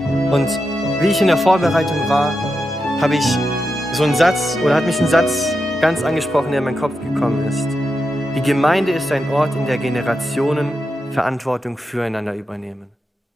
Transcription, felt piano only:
X:1
M:4/4
L:1/8
Q:1/4=64
K:C#m
V:1 name="Felt piano"
C,, G, c C G,, G, c C | B,,, B, A F F,, B, A F | [C,,C,G,EGe]8 |]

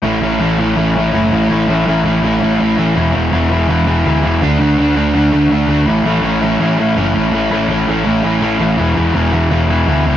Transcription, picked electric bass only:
X:1
M:4/4
L:1/8
Q:1/4=165
K:A
V:1 name="Picked electric bass" clef=bass
A,,, A,,, A,,,2 A,,,2 F,,, A,,, | A,,, A,,, A,,, A,,, A,,, A,,, A,,, A,,, | E,,, E,,, E,,,2 E,,,2 D,, E,,, | D,, D,, D,, D,, D,, D,, D,, D,, |
A,,, A,,, A,,,2 A,,,2 F,,, A,,, | A,,, A,,, A,,, A,,, A,,, A,,, A,,, A,,, | E,,, E,,, E,,,2 E,,,2 D,, C,, |]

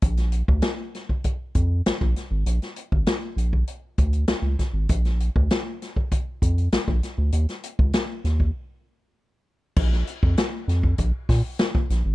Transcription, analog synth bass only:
X:1
M:4/4
L:1/16
Q:1/4=99
K:Bbmix
V:1 name="Analog synth bass" clef=bass
B,,,3 D,, z6 F,,2 B,,, B,,, z A,,, | B,,, z2 A,,, z2 B,,,2 z2 D,,2 _D,, D,, z A,,, | B,,,3 D,, z6 F,,2 B,,, B,,, z D,, | E,, z2 _D,, z2 E,,2 z8 |
B,,,2 z F,, z2 F,,2 B,,, z B,, z3 B,,, A,,, |]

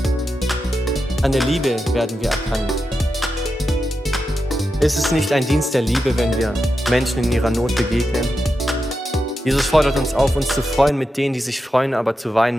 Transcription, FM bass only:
X:1
M:4/4
L:1/16
Q:"Swing 16ths" 1/4=132
K:Bm
V:1 name="FM bass" clef=bass
B,,,3 B,,,2 B,,,3 F,,, B,,, F,,, B,,,2 F,,, z2 | z3 E,,,2 E,,,4 E,,,6 G,,,- | G,,,3 G,,,2 G,,,3 G,, G,,, D,,2 E,,, G,, z2 | z3 B,,,2 B,,,4 B,,,6 B,,,- |
B,,,3 B,,,2 B,,,3 F,,, B,,, F,,, B,,,2 F,,, z2 | z3 E,,,2 E,,,4 E,,,6 z |]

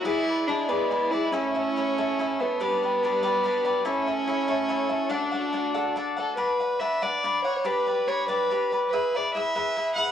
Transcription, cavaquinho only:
X:1
M:6/8
L:1/8
Q:3/8=95
K:D
V:1 name="Cavaquinho"
[E^GBd] [GBd] [EGBd] [EGBd] [EGBd] [GBd] | [EAce] [Ace] [EAce] [EAce] [EAce] [Ace] | [DGBd] [GBd] [DGBd] [DGBd] [DGBd] [GBd] | [EAce] [Ace] [EAce] [EAce] [EAce] [Ace] |
[DAdf] [Adf] [DAdf] [DAdf] [DAdf] [Adf] | [K:Bm] [DBdf] [Bdf] [DBdf] [DBdf] [DBdf] [Bdf] | [DGBd] [GBd] [DGBd] [DGBd] [DGBd] [GBd] | [E^GBe] [GBe] [EGBe] [EGBe] [EGBe] [GBe] |]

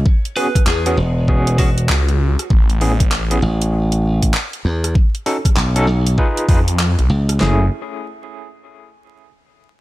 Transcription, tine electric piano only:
X:1
M:4/4
L:1/16
Q:"Swing 16ths" 1/4=98
K:F#dor
V:1 name="Tine electric piano"
z2 [B,CFG] z2 [B,CFG] z2 [B,CFG]2 [B,CFG] z4 z | z2 [B,CEG] z2 [B,CEG] z8 z2 | z2 [CDFA] z2 [CDFA] z2 [D^EGB]2 [DEGB] z4 z | [A,CEG]2 z12 z2 |]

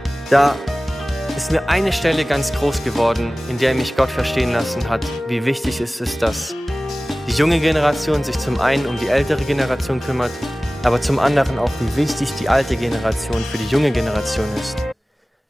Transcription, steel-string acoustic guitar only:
X:1
M:4/4
L:1/16
Q:1/4=145
K:Cm
V:1 name="Steel-string acoustic guitar"
[G,B,EG]3 [C,G,B,EG]3 [C,G,B,EG]3 [B,EG]3 [G,B,EG]4 | [G,B,EG]3 [C,G,B,EG]3 [C,G,B,EG]3 [B,EG]3 [G,B,EG]2 [E,F,B,EG]2- | [E,F,B,EG]3 [E,F,B,EG]3 [E,F,B,EG]3 [B,EG]3 [F,B,EG]4 | [F,B,EG]2 z4 [E,F,B,EG]2 z2 [B,EG]2 [F,B,EG]2 z2 |
[G,B,EG]3 [B,EG]3 [G,B,EG]3 [B,EG]2 [B,EG]3 [G,B,EG]2 | [G,B,EG]3 [B,EG]3 [G,B,EG]3 [B,EG]2 [B,EG]3 [F,B,EG]2 | [F,B,EG]3 [B,EG]3 [F,B,EG]3 [B,EG]2 [B,EG]3 [F,B,EG]2 | [F,B,EG]3 [B,EG]3 [F,B,EG]3 [B,EG]2 [B,EG]3 [F,B,EG]2 |
z16 |]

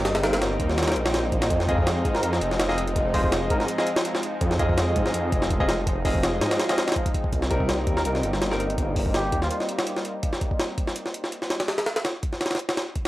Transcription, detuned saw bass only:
X:1
M:4/4
L:1/8
Q:"Swing 16ths" 1/4=165
K:Cm
V:1 name="Detuned saw bass" clef=bass
G,,,3 E,,2 B,,,3 | F,,3 A,, F,, F,,,3- | F,,,3 A,, z4 | F,,3 A,, F,, F,,,3- |
F,,,3 A,, z4 | C,,3 E,, C,, G,,,3- | G,,,3 E,, z4 | z8 |
z8 |]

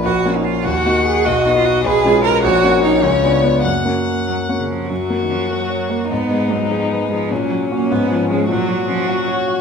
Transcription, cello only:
X:1
M:6/8
L:1/16
Q:3/8=100
K:F#
V:1 name="Cello"
F3 D E2 F4 G2 | F3 E F2 G4 A2 | F4 D2 C4 B,2 | A,6 F,3 C, E,2 |
F,3 D, E,2 F,4 A,2 | B,4 F,2 E,3 G, E,2 | F,4 A,2 B,4 G,2 | F,4 E,2 F,2 z4 |]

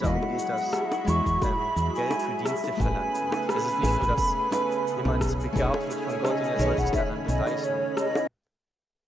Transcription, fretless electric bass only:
X:1
M:4/4
L:1/16
Q:"Swing 16ths" 1/4=87
K:Bmix
V:1 name="Fretless electric bass" clef=bass
E,, z4 z E,, E,, z2 E,, z4 z | A,,, z4 z A,,, A,,, z4 z B,,,2 z | B,,, z4 z B,,, B,,, z2 B,,, z4 z |]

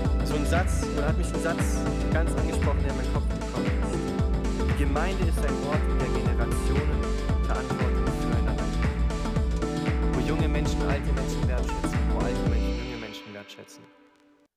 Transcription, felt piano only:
X:1
M:4/4
L:1/16
Q:"Swing 16ths" 1/4=116
K:Am
V:1 name="Felt piano"
[G,CDB]8- [G,CDB]2 [G,CDB]2 [G,CDB]4 | [G,CDB]8- [G,CDB]3 [G,CDB]3 [G,CFA]2- | [G,CFA]8- [G,CFA]2 [G,CFA]2 [G,CFA]4 | [G,CFA]8- [G,CFA]3 [G,CFA]3 [E,B,DA]2- |
[E,B,DA]8- [E,B,DA]2 [E,B,DA]2 [E,B,DA]4 | [E,B,DA]8- [E,B,DA]3 [E,B,DA]3 [G,CDB]2 | [G,CDB]2 z12 z2 |]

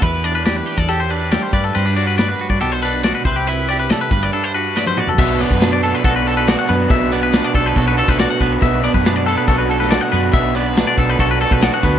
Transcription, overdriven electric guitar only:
X:1
M:4/4
L:1/8
Q:1/4=140
K:Bphr
V:1 name="Overdriven electric guitar"
z8 | z8 | z8 | [B,,F,B,D] [F,B,D] [B,,F,B,D] [F,B,D] [B,,F,B,D]2 [B,,F,B,D] [F,B,D] |
[B,,F,B,D] [F,B,D] [B,,F,B,D] [F,B,D] [B,,F,B,D]2 [B,,F,B,D] [F,B,D] | [B,,F,B,D] [F,B,D] [B,,F,B,D] [F,B,D] [B,,F,B,D]2 [B,,F,B,D] [F,B,D] | [B,,F,B,D] [F,B,D] [B,,F,B,D] [F,B,D] [B,,F,B,D]2 [B,,F,B,D] [F,B,D] |]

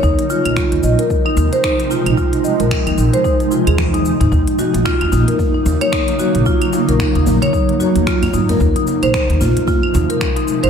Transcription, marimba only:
X:1
M:4/4
L:1/16
Q:"Swing 16ths" 1/4=112
K:Fphr
V:1 name="Marimba"
E z F2 F2 e B z E z c E z F2 | F2 e B z E z c E z F A z E z E | E z G2 F2 E B z E z d E z G2 | F2 E B z E z d E z G2 F2 E B |
z E z c E z F2 F2 E B z E z c |]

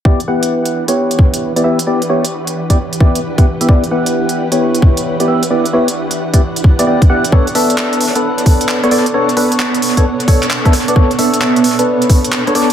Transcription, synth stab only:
X:1
M:4/4
L:1/16
Q:"Swing 16ths" 1/4=132
K:Edor
V:1 name="Synth stab"
[B,EGd] z [B,EGf]4- [B,EGf] [B,EGc]6 [B,EGd] [B,EGe] z | [B,EGd] z [B,EGc] z4 [B,EGd] z2 [B,EGd]2 z [B,EGf] z [B,EGe] | [B,EGd] z [B,EGf]4- [B,EGf] [B,EGc]6 [B,EGd] [B,EGe] z | [B,EGd] z [B,EGc] z4 [B,EGd] z3 [B,EGd] [B,EGd] z [B,EGf] z |
[B,DAc] z [B,DAe]4- [B,DAe] [B,DAB]6 [B,DAc] [B,DAd] z | [B,DAc] z [B,DAB] z4 [B,DAc] z2 [B,DAc]2 z [B,DAe] z [B,DAd] | [B,DAc] z [B,DAe]4- [B,DAe] [B,DAB]6 [B,DAc] [B,DAd] z |]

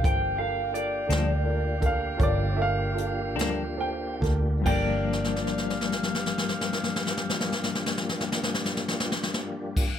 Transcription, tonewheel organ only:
X:1
M:12/8
L:1/8
Q:3/8=45
K:Gm
V:1 name="Tonewheel organ"
[B,DFG]12 | [B,DFG]12 |]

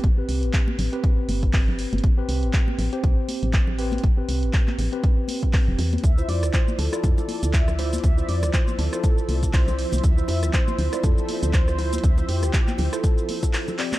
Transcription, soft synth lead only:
X:1
M:4/4
L:1/16
Q:"Swing 16ths" 1/4=120
K:Ddor
V:1 name="Soft synth lead"
z16 | z16 | z16 | e2 d2 c2 A6 e4 |
e2 d2 c2 A6 c4 | e2 e2 c4 A4 c4 | e2 G4- G A6- A z2 |]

